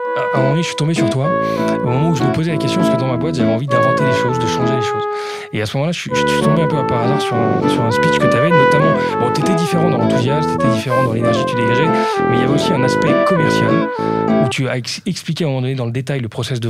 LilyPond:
<<
  \new Staff \with { instrumentName = "Flugelhorn" } { \time 2/4 \key a \major \tempo 4 = 99 b'4. r8 | cis''8 b'8 a'8 fis'8 | e'4. r8 | cis''8 b'8 a'8 gis'8~ |
gis'4 r4 | \key e \dorian b'8 cis''16 b'16 a'8 g'8 | fis'8 a'16 a'16 b'8 d''8 | b'8 cis''16 b'16 a'8 gis'8 |
g'8 a'16 b'16 a'8 cis''8 | c''8 d''16 c''16 b'8 a'8 | g'8 r16 a'16 b'8 d''8 | b'8 cis''16 b'16 a'8 g'8 | }
  \new Staff \with { instrumentName = "Steel-string acoustic guitar" } { \time 2/4 \key a \major r8 <gis b e'>8 r8 <gis b e'>8 | r8 <a cis' e'>8 r8 <a cis' e'>8 | r8 <a cis' e'>8 r8 <a cis' e'>8 | r8 <a cis' e'>8 r8 <a cis' e'>8 |
r2 | \key e \dorian r8 <fis a d'>8 r8 <fis a d'>8 | r8 <g b d'>8 r8 <g b d'>8 | r8 <gis b e'>8 r8 <gis b e'>8 |
r8 <a cis' e'>8 r8 <a cis' e'>8 | r8 <a c' f'>8 r8 <a c' f'>8 | r8 <g b e'>8 r8 <g b e'>8 | r8 <a cis' e'>8 r8 <a cis' e'>8 | }
  \new Staff \with { instrumentName = "Tuba" } { \clef bass \time 2/4 \key a \major r2 | a,,4 e,4 | a,,4 e,4 | a,,4 e,4 |
r2 | \key e \dorian d,4 a,,4 | g,,4 d,4 | e,,4 gis,,4 |
a,,4 e,4 | f,,4 c,4 | e,,4 gis,,4 | a,,4 a,,4 | }
>>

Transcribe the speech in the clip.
à un moment donné, je suis tombé sur toi au moment où je me posais la question parce que dans ma boîte, j'avais envie d'inventer les choses, de changer les choses. Et à ce moment-là, je suis, je suis tombé un peu par hasard sur un, sur un speech que tu avais, notamment. Bon, tu étais différent dans l'enthousiasme, tu étais différent dans l'énergie que tu dégageais, mais il y avait aussi un aspect commercial où tu as ex- expliqué à un moment donné dans le détail le process de